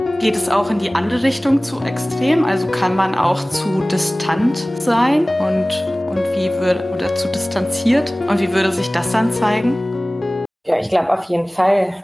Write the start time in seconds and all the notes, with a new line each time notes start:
Already playing: F#4
0.04 F#2 F4
0.35 F#3
0.64 A#3
0.91 F#2
1.21 G#2
1.50 A#2
1.79 B2 F#3 C#4 D#4 F#4
2.08 F#3 F#4
2.39 C#4
2.66 A#2 B4
2.95 B2
3.23 C#3
3.52 D#3 A#4
3.80 F#3 G#4
4.39 F#3 A#4
4.68 F4
4.98 F4
5.27 F#2 D#5
5.56 A#3
5.87 F4
6.15 A#3 C#5
6.46 F4
6.75 F#4
7.03 F#2 C#5
7.33 A#3
7.63 C#4
7.91 A#3 F#4
8.21 F4
8.77 B2 B4
9.05 F#3
9.36 A#4
9.63 F#3 B4
9.94 C#4
10.22 G#4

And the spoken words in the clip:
geht es auch in die andere Richtung zu extrem? Also kann man auch zu distant sein und, und wie würde, oder zu distanziert? Und wie würde sich das dann zeigen? Ja, ich glaube auf jeden Fall.